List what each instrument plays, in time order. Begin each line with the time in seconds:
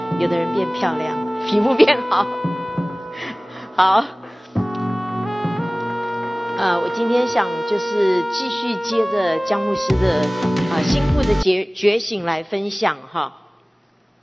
Already playing: upright piano B2 F#3 D4 A4, muted trumpet A4
0.11 snare
0.23 snare, ride
0.56 muted trumpet B4, ride
0.90 muted trumpet A4, ride
1.23 muted trumpet A4, ride
1.56 ride
1.90 muted trumpet B4, ride
2.23 ride
2.44 snare
2.56 ride
2.77 snare
2.89 ride
3.23 ride
3.56 ride
3.90 ride
4.09 ride
4.23 open hi-hat
4.55 upright piano A#2 F#3 C#4 G#4, muted trumpet F#4, ride
4.90 ride
5.09 ride
5.23 muted trumpet G#4, ride
5.44 snare
5.56 muted trumpet A#4, snare, ride
5.90 ride
6.23 ride
6.56 ride
6.90 ride
8.92 muted trumpet C#5
9.25 muted trumpet C5
9.90 detuned saw bass B1, upright piano B2 F#3 D4 A4, muted trumpet B4, kick, ride
10.23 ride
10.42 upright piano B2 F#3 D4 A4, ride
10.56 snare, ride
10.78 snare
10.89 detuned saw bass F#1, upright piano B2 F#3 D4 A4, snare, ride
11.09 kick
11.23 muted trumpet A4, ride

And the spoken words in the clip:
有的人变漂亮，皮肤变好。好，啊，我今天想就是继续接着江牧师的啊心腹的觉觉醒来分享哈。